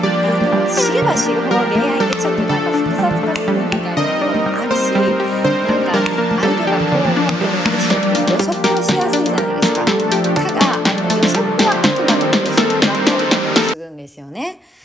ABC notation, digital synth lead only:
X:1
M:4/4
L:1/8
Q:1/4=122
K:Dphr
V:1 name="Digital synth lead"
d3 B3 B2 | A2 A2 z4 | e3 c3 c2 | B2 A2 z4 |
d3 B3 B2 | A2 A2 z4 | c3 A c3 A |]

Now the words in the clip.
あの、知れば知るほど恋愛ってちょっとなんか複雑化するみたいなとこもあるし、なんか相手がこう思ってるんでしょうって予測もしやすいじゃないですか。ただ、あの、予測はあくまでも予測だったりとかもするんですよね。